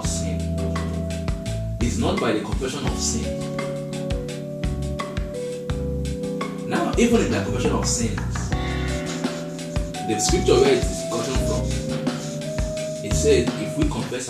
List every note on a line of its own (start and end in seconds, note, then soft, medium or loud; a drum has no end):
0.00 0.53 E3 medium
0.00 0.53 G3 medium
0.00 1.78 E5 medium
0.05 1.24 E2 loud
0.05 0.53 B3 medium
0.05 0.53 D4 medium
0.05 0.54 G4 loud
0.05 kick loud
0.05 closed hi-hat medium
0.39 closed hi-hat medium
0.57 1.46 E3 medium
0.57 1.46 G3 medium
0.57 1.46 B3 medium
0.57 1.46 D4 medium
0.57 1.46 G4 medium
0.57 cross-stick soft
0.57 closed hi-hat soft
0.76 cross-stick loud
0.76 closed hi-hat medium
0.93 closed hi-hat soft
1.10 closed hi-hat medium
1.28 kick medium
1.28 closed hi-hat medium
1.46 1.73 A1 medium
1.46 closed hi-hat medium
1.79 2.08 E1 medium
1.79 2.77 E3 medium
1.79 2.78 G3 medium
1.79 2.78 A3 medium
1.79 2.78 C#4 medium
1.79 2.78 G4 medium
1.79 kick medium
1.79 closed hi-hat medium
1.99 closed hi-hat soft
2.17 cross-stick loud
2.17 closed hi-hat medium
2.52 kick medium
2.52 open hi-hat medium
2.70 closed hi-hat soft
2.84 3.28 D2 loud
2.84 3.34 D3 loud
2.84 3.35 F#3 loud
2.84 3.34 A3 loud
2.84 3.35 C#4 loud
2.84 3.35 F#4 loud
2.84 kick loud
2.84 closed hi-hat medium
3.05 closed hi-hat soft
3.23 4.14 C#5 medium
3.23 closed hi-hat medium
3.37 3.87 D3 medium
3.37 3.88 F#3 medium
3.37 3.88 A3 medium
3.37 3.88 C#4 soft
3.37 3.88 F#4 medium
3.37 muted fingered electric bass stroke soft
3.37 closed hi-hat soft
3.42 cross-stick soft
3.59 cross-stick medium
3.59 closed hi-hat medium
3.76 closed hi-hat soft
3.91 4.57 D3 medium
3.91 4.57 F#3 medium
3.91 4.57 A3 medium
3.91 4.58 C#4 medium
3.91 4.57 F#4 medium
3.91 closed hi-hat medium
4.10 4.30 B4 medium
4.10 kick medium
4.10 closed hi-hat medium
4.28 4.97 D5 medium
4.28 closed hi-hat medium
4.62 4.91 C#2 medium
4.62 5.60 F#3 medium
4.62 5.60 A3 medium
4.62 5.60 D4 medium
4.62 5.61 F#4 medium
4.62 kick medium
4.62 closed hi-hat medium
4.82 closed hi-hat soft
4.98 5.32 D5 medium
4.98 cross-stick loud
4.98 closed hi-hat medium
5.17 kick loud
5.17 closed hi-hat soft
5.34 6.72 B4 medium
5.34 open hi-hat medium
5.52 closed hi-hat soft
5.69 6.10 C#2 loud
5.69 6.18 E3 medium
5.69 6.18 G3 medium
5.69 6.18 B3 medium
5.69 6.18 C#4 medium
5.69 6.19 G4 loud
5.69 kick loud
5.69 closed hi-hat medium
6.05 closed hi-hat medium
6.22 7.11 E3 medium
6.22 7.11 G3 medium
6.22 7.11 B3 medium
6.22 7.11 C#4 medium
6.22 7.12 G4 medium
6.22 muted fingered electric bass stroke soft
6.22 closed hi-hat soft
6.41 cross-stick loud
6.41 closed hi-hat medium
6.58 closed hi-hat soft
6.75 6.94 C#5 medium
6.75 closed hi-hat medium
6.93 7.95 B4 medium
6.93 kick medium
6.93 closed hi-hat soft
7.11 7.25 G1 medium
7.11 snare soft
7.29 7.42 G2 medium
7.29 snare medium
7.46 7.60 G1 medium
7.46 8.43 F3 medium
7.46 8.43 G#3 medium
7.46 8.43 B3 medium
7.46 8.43 D4 medium
7.46 8.44 G4 medium
7.64 7.91 B1 medium
7.64 high tom medium
7.83 mid tom medium
7.99 8.13 G1 medium
8.16 8.44 B1 medium
8.16 floor tom medium
8.35 floor tom medium
8.51 8.93 C2 loud
8.51 9.00 E3 loud
8.51 9.00 B3 loud
8.51 9.00 C4 loud
8.51 9.01 D4 loud
8.51 9.01 F#4 loud
8.51 kick loud
8.51 crash medium
8.70 closed hi-hat soft
8.88 9.98 D5 medium
8.88 closed hi-hat medium
9.04 10.18 E3 medium
9.04 10.18 B3 medium
9.04 10.18 C4 soft
9.04 10.18 D4 medium
9.04 10.18 F#4 medium
9.04 muted fingered electric bass stroke soft
9.04 snare soft
9.04 closed hi-hat soft
9.24 snare loud
9.24 closed hi-hat medium
9.58 closed hi-hat medium
9.76 kick medium
9.76 closed hi-hat medium
9.94 10.67 F#5 loud
9.94 closed hi-hat medium
10.27 10.56 B1 medium
10.27 11.25 E3 medium
10.27 11.25 B3 medium
10.27 11.25 C4 medium
10.27 11.25 D4 medium
10.27 11.25 F#4 medium
10.27 kick medium
10.27 closed hi-hat medium
10.47 closed hi-hat soft
10.65 11.31 E5 loud
10.65 snare loud
10.65 closed hi-hat medium
10.82 kick medium
10.82 closed hi-hat soft
10.99 open hi-hat medium
11.18 snare soft
11.18 closed hi-hat soft
11.34 11.75 B1 loud
11.34 11.83 D#3 loud
11.34 11.83 A3 medium
11.34 11.83 B3 medium
11.34 11.83 D4 medium
11.34 11.84 G4 loud
11.34 11.53 D#5 medium
11.34 kick loud
11.34 closed hi-hat medium
11.53 12.08 C5 medium
11.53 closed hi-hat soft
11.70 closed hi-hat medium
11.87 13.01 D3 medium
11.87 13.00 D#3 medium
11.87 13.00 A3 medium
11.87 13.00 B3 medium
11.87 13.01 G4 medium
11.87 muted fingered electric bass stroke soft
11.87 snare soft
11.87 closed hi-hat soft
12.07 12.43 D5 medium
12.07 snare loud
12.07 closed hi-hat medium
12.41 13.80 D#5 medium
12.41 closed hi-hat medium
12.58 kick medium
12.58 closed hi-hat medium
12.77 closed hi-hat medium
12.95 closed hi-hat soft
13.10 13.38 D#2 medium
13.10 14.08 D3 medium
13.10 14.07 D#3 medium
13.10 14.08 A3 medium
13.10 14.08 B3 medium
13.10 14.08 G4 medium
13.10 kick medium
13.10 closed hi-hat medium
13.30 closed hi-hat medium
13.47 snare loud
13.47 closed hi-hat medium
13.65 closed hi-hat soft
13.81 kick medium
13.81 open hi-hat medium
13.99 snare soft
13.99 closed hi-hat soft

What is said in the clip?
sin was removed. It's not by the confession of sin. Now, even in that confession of sins, the scripture where it is gotten from, it says, if we confess